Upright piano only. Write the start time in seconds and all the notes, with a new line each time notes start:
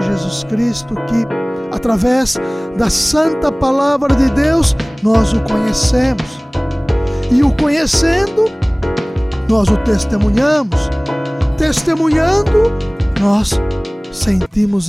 Already playing: C#3 C#4 D#4 E4 B4
0.95 C#3 C#4 D#4 E4 B4
1.30 F#3 C#4 E4 G#4 A#4
2.35 F#3 C#4 E4 G#4 A#4
3.24 F#3 C#4 E4 G#4 A#4
4.09 C#3 C#4 D#4 E4 B4
5.14 C#3 C#4 D#4 E4 B4
5.49 C#3 C#4 D#4 E4 B4
6.54 C#3 C#4 D#4 E4 B4
6.88 F#3 C#4 E4 G#4 A#4
7.93 F#3 C#4 E4 G#4 A#4
8.82 F#3 C#4 E4 G#4 A#4
9.67 C#3 C#4 D#4 E4 B4
10.72 C#3 C#4 D#4 E4 B4
11.08 C#3 C#4 D#4 E4 B4
12.12 C#3 C#4 D#4 E4 B4
12.46 F#3 C#4 E4 G#4 A#4
13.51 F#3 C#4 E4 G#4 A#4
14.40 F#3 C#4 E4 G#4 A#4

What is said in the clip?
Jesus Cristo que através da santa palavra de Deus nós o conhecemos. E o conhecendo, nós o testemunhamos. Testemunhando, nós sentimos